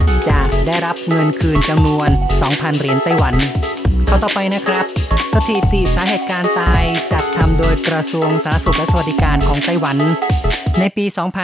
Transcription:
Already playing: C#4 F#4 B4 D#5
0.07 B1 G#4 A4 F#5, open hi-hat, shekere
0.22 finger snap, closed hi-hat, shekere
0.29 F#1, kick, crash, shekere
0.44 shekere
0.52 F#1 G#4 A4 E5, open hi-hat, shekere
0.66 closed hi-hat, shekere
0.73 clap, shekere
0.88 shekere
0.96 open hi-hat, shekere
1.10 G#4 A4 E5, closed hi-hat, shekere
1.18 G#4 A4 E5, shekere
1.33 closed hi-hat, shekere
1.41 finger snap, kick, open hi-hat, shekere
1.54 E1 G#4 A4 E5 C#6, closed hi-hat, shekere
1.63 C#6, clap, shekere
1.77 A5, kick, closed hi-hat, shekere
1.85 A5, open hi-hat, shekere
2.00 finger snap, closed hi-hat, shekere
2.07 F#1 F#5, kick, shekere
2.22 F#5, shekere
2.29 F#1 G#4 A4 E5, open hi-hat, shekere
2.44 clap, closed hi-hat, shekere
2.52 clap, shekere
2.66 closed hi-hat, shekere
2.73 open hi-hat, shekere
2.88 G#4 A4 E5, closed hi-hat, shekere
2.97 shekere
3.11 G#4 A4 E5 F#5, closed hi-hat, shekere
3.18 finger snap, kick, open hi-hat, shekere
3.33 E1 G#4 A4 E5, open hi-hat, shekere
3.41 clap, shekere
3.55 kick, closed hi-hat, shekere
3.63 G#4 A4 E5, open hi-hat, shekere
3.77 finger snap, closed hi-hat, shekere
3.85 B1 C#4, kick, shekere
4.00 shekere
4.07 B1 G#4 A4 C#5 D#5, open hi-hat, shekere
4.22 closed hi-hat, shekere
4.29 clap, shekere
4.43 shekere
4.52 open hi-hat, shekere
4.56 D#5
4.66 G#4 A4 C#5 D#5, closed hi-hat, shekere
4.74 G#4 A4 C#5 D#5, shekere
4.88 closed hi-hat, shekere
4.96 finger snap, kick, open hi-hat, shekere
5.11 A1 G#4 A4 C#5 D#5 C#6, closed hi-hat, shekere
5.18 C#6, clap, shekere
5.32 A5, kick, closed hi-hat, shekere
5.40 A5, open hi-hat, shekere
5.55 F#5, finger snap, closed hi-hat, shekere
5.63 E1 F#5, kick, shekere
5.77 shekere
5.85 E1 F#4 G#4 D#5, open hi-hat, shekere
5.99 clap, closed hi-hat, shekere
6.07 F#5, clap, shekere
6.22 F#5, closed hi-hat, shekere
6.29 open hi-hat, shekere
6.44 F#4 G#4 D#5, closed hi-hat, shekere
6.52 shekere
6.66 B1 F#4 G#4 D#5, closed hi-hat, shekere
6.74 E1 F#4 G#4 E5 F#5, finger snap, kick, open hi-hat, shekere
6.88 F#5, open hi-hat, shekere
6.96 clap, shekere
7.10 F#4 G#4 D#5, kick, closed hi-hat, shekere
7.18 G#4 A4 F#5, open hi-hat, shekere
7.33 finger snap, closed hi-hat, shekere
7.41 F#1, kick, shekere
7.54 shekere
7.63 F#1 G#4 A4 E5, open hi-hat, shekere
7.77 closed hi-hat, shekere
7.84 clap, shekere
8.00 shekere
8.07 open hi-hat, shekere
8.22 G#4 A4 E5, closed hi-hat, shekere
8.29 G#4 A4 E5, shekere
8.44 closed hi-hat, shekere
8.52 finger snap, kick, open hi-hat, shekere
8.65 E1 G#4 A4 E5 C#6, closed hi-hat, shekere
8.74 C#6, clap, shekere
8.88 A5, kick, closed hi-hat, shekere
8.96 A5, open hi-hat, shekere
9.11 finger snap, closed hi-hat, shekere
9.18 F#1 F#5, kick, shekere
9.32 F#5, shekere
9.41 F#1 G#4 A4 E5, open hi-hat, shekere
9.55 clap, closed hi-hat, shekere
9.63 clap, shekere
9.77 closed hi-hat, shekere
9.84 open hi-hat, shekere
10.00 G#4 A4 E5, closed hi-hat, shekere
10.08 shekere
10.22 G#4 A4 E5 F#5, closed hi-hat, shekere
10.30 finger snap, kick, open hi-hat, shekere
10.44 E1 G#4 A4 E5, open hi-hat, shekere
10.52 clap, shekere
10.66 kick, closed hi-hat, shekere
10.74 G#4 A4 E5, open hi-hat, shekere

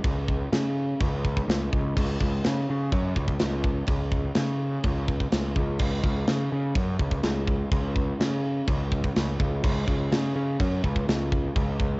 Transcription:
0.03 C#2, kick, china
0.28 kick
0.52 C#3, snare, china
1.00 C#2, kick, china
1.25 kick
1.37 kick
1.48 C#2, snare, china
1.73 C#2, kick
1.97 C#2, kick, crash, china
2.21 C#2, kick
2.44 C#3, snare, china
2.70 C#3
2.92 F#2, kick, china
3.16 C#2, kick
3.28 kick
3.39 C#2, snare, china
3.64 kick
3.87 C#2, kick, china
4.12 kick
4.35 C#3, snare, china
4.83 C#2, kick, china
5.08 kick
5.20 kick
5.32 C#2, snare, china
5.56 C#2, kick
5.79 C#2, kick, china, crash
6.03 C#2, kick
6.27 C#3, snare, china
6.52 C#3
6.75 F#2, kick, china
6.99 C#2, kick
7.11 kick
7.23 C#2, snare, china
7.48 kick
7.71 C#2, kick, china
7.96 kick
8.20 C#3, snare, china
8.68 C#2, kick, china
8.92 kick
9.04 kick
9.16 C#2, snare, china
9.40 C#2, kick
9.64 C#2, kick, china, crash
9.88 C#2, kick
10.12 C#3, snare, china
10.36 C#3
10.60 F#2, kick, china
10.84 C#2, kick
10.96 kick
11.08 C#2, snare, china
11.32 kick
11.55 C#2, kick, china
11.80 kick

